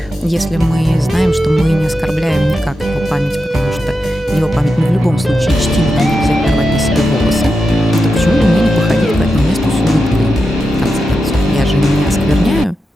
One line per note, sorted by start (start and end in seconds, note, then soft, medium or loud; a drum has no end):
0.00 0.28 G1 loud
0.11 0.33 G2 medium
0.11 0.33 D3 medium
0.11 closed hi-hat medium
0.35 0.56 G1 medium
0.35 0.59 G2 medium
0.35 0.59 D3 medium
0.35 0.59 G3 medium
0.35 closed hi-hat medium
0.60 0.81 B1 medium
0.60 0.83 B2 medium
0.60 0.83 F#3 medium
0.60 0.84 B3 loud
0.60 kick loud
0.60 closed hi-hat medium
0.84 1.05 B1 medium
0.84 1.07 B2 medium
0.84 1.08 F#3 medium
0.84 1.08 B3 loud
0.84 kick medium
0.84 closed hi-hat medium
1.09 1.50 E1 medium
1.09 1.32 E2 medium
1.09 1.32 B2 medium
1.09 1.32 E3 medium
1.09 1.55 A4 medium
1.09 closed hi-hat medium
1.34 1.56 E2 medium
1.34 1.56 B2 medium
1.34 closed hi-hat medium
1.57 2.20 G1 medium
1.57 1.81 G2 medium
1.57 1.81 D3 medium
1.57 1.82 G3 loud
1.57 2.29 B4 medium
1.57 kick loud
1.57 closed hi-hat medium
1.83 2.05 G2 medium
1.83 2.05 D3 medium
1.83 closed hi-hat medium
2.07 2.29 G2 medium
2.07 2.29 D3 medium
2.07 closed hi-hat medium
2.30 2.52 E1 medium
2.30 2.55 G2 medium
2.30 2.55 D3 medium
2.30 2.55 G3 medium
2.30 2.54 C5 medium
2.30 closed hi-hat medium
2.55 2.67 G1 medium
2.55 2.78 G2 medium
2.55 2.79 D3 medium
2.55 2.62 D5 loud
2.55 kick medium
2.55 closed hi-hat medium
2.81 3.42 G1 medium
2.81 3.04 G2 medium
2.81 3.04 D3 medium
2.81 3.04 G3 medium
2.81 4.97 B4 medium
2.81 kick medium
2.81 closed hi-hat medium
3.05 3.27 G2 medium
3.05 3.28 D3 medium
3.05 closed hi-hat medium
3.30 3.52 G2 medium
3.30 3.52 D3 medium
3.30 closed hi-hat medium
3.54 3.77 G2 medium
3.54 3.75 G2 loud
3.54 3.77 D3 medium
3.54 3.77 G3 loud
3.54 kick loud
3.54 closed hi-hat medium
3.78 4.19 G1 loud
3.78 4.01 G2 medium
3.78 4.01 D3 medium
3.78 closed hi-hat medium
4.04 4.25 G2 medium
4.04 4.26 D3 medium
4.04 closed hi-hat medium
4.27 4.48 G1 medium
4.27 4.51 G2 medium
4.27 4.51 D3 medium
4.27 4.51 G3 medium
4.27 closed hi-hat medium
4.52 4.73 B1 medium
4.52 4.75 B2 medium
4.52 4.76 F#3 medium
4.52 4.76 B3 medium
4.52 kick loud
4.52 snare soft
4.65 snare soft
4.77 4.97 B1 medium
4.77 5.00 B2 medium
4.77 5.00 F#3 medium
4.77 5.00 B3 medium
4.89 high tom medium
5.01 5.42 B1 medium
5.01 5.24 B2 medium
5.01 5.24 F#3 medium
5.01 5.25 B3 medium
5.01 mid tom medium
5.26 5.47 B2 medium
5.26 5.48 F#3 medium
5.26 5.48 C5 medium
5.26 floor tom medium
5.38 floor tom medium
5.48 5.70 D1 loud
5.48 5.72 D2 loud
5.48 5.73 A2 loud
5.48 5.73 D3 loud
5.48 5.99 D5 loud
5.48 kick loud
5.48 crash loud
5.48 crash medium
5.74 6.15 C1 loud
5.74 5.98 D2 medium
5.74 5.98 A2 medium
5.74 5.98 D3 loud
5.74 kick medium
5.74 crash medium
5.97 6.22 D2 medium
5.97 6.22 A2 loud
5.97 6.23 D3 loud
5.97 6.43 G5 loud
5.97 snare loud
5.97 crash medium
6.23 6.43 C1 medium
6.23 6.46 D2 medium
6.23 6.46 A2 medium
6.23 6.46 D3 loud
6.23 kick medium
6.23 crash medium
6.44 7.08 D1 loud
6.44 6.71 D2 medium
6.44 6.72 A2 loud
6.44 6.72 D3 loud
6.44 6.96 E5 loud
6.44 kick loud
6.44 crash medium
6.72 6.95 D2 medium
6.72 6.95 A2 medium
6.72 6.96 D3 loud
6.72 crash medium
6.92 7.41 D5 medium
6.92 crash medium
6.96 7.19 D2 medium
6.96 7.19 A2 loud
6.96 7.20 D3 loud
6.96 snare loud
7.20 7.40 D1 loud
7.20 7.43 D2 medium
7.20 7.43 A2 loud
7.20 7.43 D3 loud
7.20 kick medium
7.20 crash medium
7.32 snare soft
7.42 7.65 A1 loud
7.42 7.68 A2 loud
7.42 7.69 E3 loud
7.42 7.69 A3 loud
7.42 7.89 D5 medium
7.42 kick loud
7.42 crash loud
7.68 8.09 A1 loud
7.68 7.92 A2 medium
7.68 7.93 E3 medium
7.68 7.93 A3 medium
7.68 kick medium
7.68 crash medium
7.93 8.16 A2 medium
7.93 8.18 E3 loud
7.93 8.18 A3 loud
7.93 snare loud
7.93 crash medium
8.17 8.38 E1 medium
8.17 8.40 A2 medium
8.17 8.41 E3 medium
8.17 8.42 A3 loud
8.17 8.40 C5 loud
8.17 kick medium
8.17 crash medium
8.41 9.02 A1 loud
8.41 8.65 A2 loud
8.41 8.66 E3 loud
8.41 8.66 A3 loud
8.41 9.10 C5 loud
8.41 kick loud
8.41 crash medium
8.66 8.89 A2 medium
8.66 8.89 E3 loud
8.66 8.89 A3 loud
8.66 crash medium
8.78 snare soft
8.89 9.13 A2 loud
8.89 9.14 E3 loud
8.89 9.14 A3 loud
8.89 snare loud
8.89 crash medium
9.13 9.34 E1 loud
9.13 9.37 A2 medium
9.13 9.37 E3 loud
9.13 9.38 A3 loud
9.13 kick medium
9.13 crash medium
9.27 snare soft
9.38 9.59 C1 loud
9.38 9.62 C2 loud
9.38 9.63 G2 loud
9.38 9.63 C3 loud
9.38 kick loud
9.38 crash medium
9.62 10.04 A1 loud
9.62 9.87 C2 medium
9.62 9.87 G2 medium
9.62 9.88 C3 medium
9.62 kick medium
9.62 crash medium
9.87 10.11 C2 loud
9.87 10.11 G2 medium
9.87 10.11 C3 loud
9.87 snare loud
9.87 crash medium
10.11 10.32 A1 medium
10.11 10.35 C2 medium
10.11 10.35 G2 loud
10.11 10.35 C3 loud
10.11 kick medium
10.11 crash medium
10.36 10.97 C1 loud
10.36 10.59 C2 loud
10.36 10.59 G2 loud
10.36 10.60 C3 loud
10.36 kick loud
10.36 crash medium
10.60 10.83 C2 medium
10.60 10.83 G2 medium
10.60 10.84 C3 loud
10.60 crash medium
10.73 snare soft
10.84 11.07 C2 loud
10.84 11.08 G2 loud
10.84 11.08 C3 loud
10.84 snare loud
10.84 crash medium
11.09 11.29 C1 loud
11.09 11.32 C2 medium
11.09 11.31 G2 loud
11.09 11.32 C3 loud
11.09 kick medium
11.09 crash medium
11.22 snare soft
11.32 11.54 G1 loud
11.32 11.56 G2 loud
11.32 11.57 D3 loud
11.32 11.58 G3 loud
11.32 kick loud
11.32 crash medium
11.57 11.98 G1 medium
11.57 11.80 G2 medium
11.57 11.81 D3 medium
11.57 11.82 G3 medium
11.57 kick medium
11.57 crash medium
11.81 12.05 G2 loud
11.81 12.06 D3 loud
11.81 12.07 G3 medium
11.81 snare loud
11.81 crash medium
12.06 12.26 D1 loud
12.06 12.29 G2 loud
12.06 12.30 D3 loud
12.06 12.31 G3 medium
12.06 kick medium
12.06 crash medium
12.31 12.64 G1 loud
12.31 12.54 G2 loud
12.31 12.54 D3 medium
12.31 12.56 G3 loud
12.31 kick loud
12.31 crash medium
12.55 12.64 G2 medium
12.55 12.64 D3 loud
12.55 12.64 G3 loud
12.55 crash medium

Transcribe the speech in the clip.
если мы знаем, что мы не оскорбляем никак его память, потому что его память мы в любом случае чтим, и нам не обязательно рвать на себе волосы, то почему бы мне не походить по этому месту с улыбкой, в конце концов? Я же не оскверняю